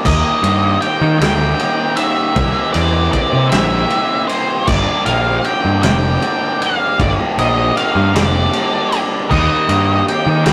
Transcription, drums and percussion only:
0.05 kick loud
0.05 crash loud
0.44 ride medium
0.82 ride medium
1.21 snare loud
1.21 ride loud
1.59 ride medium
1.97 ride medium
2.36 kick loud
2.36 ride loud
2.74 ride medium
3.13 kick medium
3.13 ride medium
3.52 snare loud
3.52 ride loud
3.90 ride medium
4.29 ride medium
4.67 kick loud
4.67 crash loud
5.06 ride medium
5.44 ride medium
5.83 snare loud
5.83 ride loud
6.22 ride medium
6.62 ride medium
6.99 kick loud
6.99 ride medium
7.38 ride medium
7.77 ride medium
8.15 snare loud
8.15 ride loud
8.53 ride medium
8.92 ride medium
9.31 kick loud
9.31 crash medium
9.69 ride medium
10.08 ride medium
10.46 snare loud
10.46 ride loud

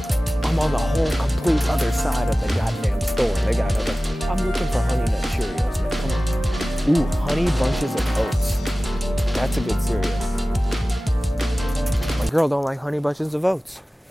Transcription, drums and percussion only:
0.09 kick loud
0.09 closed hi-hat medium
0.09 closed hi-hat loud
0.26 kick medium
0.26 closed hi-hat medium
0.26 closed hi-hat loud
0.44 snare loud
0.44 closed hi-hat medium
0.53 closed hi-hat soft
0.61 snare soft
0.61 closed hi-hat medium
0.78 closed hi-hat medium
0.95 kick loud
0.95 snare soft
0.95 closed hi-hat loud
0.95 closed hi-hat medium
1.04 snare medium
1.12 snare loud
1.12 closed hi-hat medium
1.21 closed hi-hat soft
1.29 closed hi-hat loud
1.29 closed hi-hat medium
1.47 snare soft
1.47 closed hi-hat medium
1.56 snare medium
1.64 snare loud
1.64 closed hi-hat loud
1.64 closed hi-hat medium
1.72 closed hi-hat soft
1.81 snare loud
1.81 closed hi-hat medium
1.98 closed hi-hat medium
1.98 open hi-hat medium
2.15 closed hi-hat loud
2.15 closed hi-hat medium
2.32 kick loud
2.32 closed hi-hat loud
2.32 open hi-hat medium
2.49 snare loud
2.49 closed hi-hat medium
2.58 kick medium
2.67 snare soft
2.67 closed hi-hat medium
2.84 kick loud
2.84 closed hi-hat medium
3.01 kick medium
3.01 closed hi-hat medium
3.18 snare loud
3.18 closed hi-hat medium
3.27 closed hi-hat soft
3.35 snare soft
3.35 closed hi-hat medium
3.52 closed hi-hat medium
3.69 kick loud
3.69 snare soft
3.69 closed hi-hat medium
3.78 snare medium
3.86 snare loud
3.86 closed hi-hat medium
3.95 closed hi-hat soft
4.04 snare soft
4.04 closed hi-hat medium
4.21 closed hi-hat loud
4.21 closed hi-hat medium
4.38 closed hi-hat medium
4.55 snare loud
4.55 closed hi-hat medium
4.72 closed hi-hat medium
4.72 open hi-hat medium
4.89 closed hi-hat medium
5.07 kick loud
5.07 closed hi-hat medium
5.07 open hi-hat medium
5.24 snare loud
5.24 closed hi-hat medium
5.33 kick medium
5.41 snare soft
5.41 closed hi-hat medium
5.58 kick loud
5.58 closed hi-hat medium
5.58 closed hi-hat loud
5.75 kick medium
5.75 closed hi-hat loud
5.75 closed hi-hat medium
5.92 snare loud
5.92 closed hi-hat medium
6.01 closed hi-hat soft
6.10 snare soft
6.10 closed hi-hat medium
6.27 closed hi-hat medium
6.44 kick loud
6.44 snare soft
6.44 closed hi-hat medium
6.53 snare medium
6.61 snare loud
6.61 closed hi-hat medium
6.61 closed hi-hat loud
6.70 closed hi-hat soft
6.78 snare soft
6.78 closed hi-hat medium
6.95 closed hi-hat medium
7.12 kick medium
7.12 closed hi-hat loud
7.12 closed hi-hat medium
7.29 snare loud
7.29 closed hi-hat loud
7.29 closed hi-hat medium
7.46 snare loud
7.46 closed hi-hat medium
7.46 open hi-hat medium
7.55 snare loud
7.55 closed hi-hat medium
7.64 snare loud
7.64 closed hi-hat medium
7.72 snare loud
7.72 closed hi-hat medium
7.81 closed hi-hat loud
7.97 snare medium
7.97 snare loud
7.97 closed hi-hat medium
8.07 snare medium
8.15 snare soft
8.15 closed hi-hat medium
8.15 closed hi-hat loud
8.32 kick loud
8.32 closed hi-hat medium
8.32 crash medium
8.49 kick medium
8.49 closed hi-hat medium
8.67 snare loud
8.67 closed hi-hat medium
8.75 closed hi-hat soft
8.84 snare soft
8.84 closed hi-hat medium
9.01 closed hi-hat medium
9.18 kick loud
9.18 snare soft
9.18 closed hi-hat medium
9.18 closed hi-hat loud
9.26 snare medium
9.35 snare loud
9.35 closed hi-hat medium
9.44 closed hi-hat soft
9.52 snare soft
9.52 closed hi-hat medium
9.52 closed hi-hat loud
9.69 closed hi-hat loud
9.69 closed hi-hat medium
9.87 closed hi-hat loud
9.87 closed hi-hat medium
10.04 snare loud
10.04 closed hi-hat medium
10.21 closed hi-hat medium
10.21 open hi-hat medium
10.38 closed hi-hat medium
10.55 kick loud
10.55 closed hi-hat loud
10.55 open hi-hat medium
10.72 snare loud
10.72 closed hi-hat medium
10.81 kick medium
10.90 snare soft
10.90 closed hi-hat loud
10.90 closed hi-hat medium
11.07 kick loud
11.07 closed hi-hat medium
11.24 kick medium
11.24 closed hi-hat loud
11.24 closed hi-hat medium
11.41 snare loud
11.41 closed hi-hat medium
11.49 closed hi-hat soft
11.58 snare soft
11.58 closed hi-hat medium
11.58 closed hi-hat loud
11.75 closed hi-hat medium
11.92 kick loud
11.92 snare soft
11.92 closed hi-hat loud
11.92 closed hi-hat medium
12.01 snare medium
12.09 snare loud
12.09 closed hi-hat medium
12.18 closed hi-hat soft

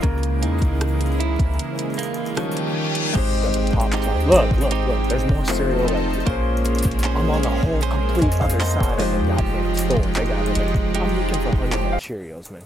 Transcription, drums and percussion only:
0.03 kick loud
0.03 closed hi-hat medium
0.23 closed hi-hat soft
0.43 closed hi-hat medium
0.62 kick medium
0.62 closed hi-hat medium
0.81 cross-stick loud
0.81 closed hi-hat medium
1.01 closed hi-hat soft
1.20 closed hi-hat medium
1.39 kick medium
1.39 closed hi-hat soft
1.59 closed hi-hat medium
1.79 closed hi-hat medium
1.99 closed hi-hat medium
2.37 cross-stick loud
2.37 closed hi-hat medium
2.57 closed hi-hat soft
2.95 closed hi-hat medium
3.15 kick loud
3.15 closed hi-hat medium
3.15 crash loud
3.54 closed hi-hat medium
3.67 closed hi-hat medium
3.73 kick medium
3.80 closed hi-hat soft
3.93 clap loud
3.93 closed hi-hat medium
4.32 closed hi-hat medium
4.51 kick loud
4.71 closed hi-hat medium
5.10 closed hi-hat medium
5.29 kick medium
5.49 clap loud
5.49 closed hi-hat medium
5.88 closed hi-hat medium
6.27 kick loud
6.27 closed hi-hat medium
6.66 closed hi-hat medium
6.79 closed hi-hat medium
6.85 kick medium
6.91 closed hi-hat soft
7.04 clap loud
7.04 closed hi-hat medium
7.43 closed hi-hat medium
7.63 kick loud
7.83 closed hi-hat medium
8.22 kick loud
8.22 closed hi-hat medium
8.41 kick medium
8.60 clap loud
8.60 closed hi-hat medium
8.80 kick loud
9.00 open hi-hat medium
9.38 kick loud
9.38 closed hi-hat medium
9.77 closed hi-hat medium
9.91 closed hi-hat medium
9.97 kick medium
10.03 closed hi-hat soft
10.16 clap loud
10.16 closed hi-hat medium
10.55 closed hi-hat medium
10.74 kick loud
10.95 closed hi-hat medium
11.34 closed hi-hat medium
11.53 kick medium
11.72 clap loud
11.72 closed hi-hat medium

